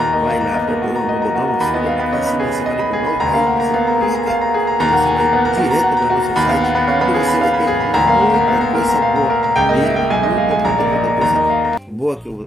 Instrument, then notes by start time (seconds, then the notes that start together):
grand piano
0.00 D#2 A#5
0.13 A#3 D#5
0.27 F5
0.41 A#3 A#5
0.54 B3 D#5
0.68 A#3 A#5
0.82 F#4
0.95 A#5
1.09 D#5
1.22 A#5
1.35 F#4
1.48 A#5
1.60 D#2 B5
1.74 B3 D#5
1.86 F5
1.99 B3 B5
2.13 C#4 D#5
2.26 B3 B5
2.39 G#4
2.52 B5
2.66 D#5
2.79 B5
2.93 G#4
3.06 B5
3.20 D2 A#5
3.34 A#3 F5
3.47 F#5
3.60 A#3 A#5
3.73 B3 F5
3.87 A#3 A#5
4.01 G#4
4.15 A#5
4.28 F5
4.41 A#5
4.54 G#4
4.67 A#5
4.80 D#2 A#5
4.93 A#3 F#5
5.06 G#5
5.20 A#3 A#5
5.33 B3 F#5
5.45 A#3 A#5
5.58 F#4
5.71 A#5
5.83 F#5
5.97 A#5
6.10 F#4
6.23 A#5
6.36 D#2 B5
6.49 B3 F5
6.62 F#5
6.75 B3 B5
6.88 C#4 F5
7.01 B3 B5
7.14 G#4
7.28 B5
7.41 F5
7.54 B5
7.67 G#4
7.80 B5
7.94 D2 A#5
8.08 A#3 F5
8.21 F#5
8.34 A#3 A#5
8.48 B3 F5
8.61 A#3 A#5
8.75 A#4
8.89 A#5
9.02 F5
9.16 A#5
9.30 A#4
9.43 A#5
9.56 C#2 G5
9.69 A#3 D#5
9.83 E5
9.96 A#3 G5
10.10 B1 G#5
10.23 G#3 D#5
10.38 F5
10.51 G#3 G#5
10.65 A#1 A#5
10.79 A#3 D5
10.93 D#5
11.07 A#3 A#5
11.21 D#2 A#5
11.36 A#3 D#5
11.50 F5
11.65 A#3 A#5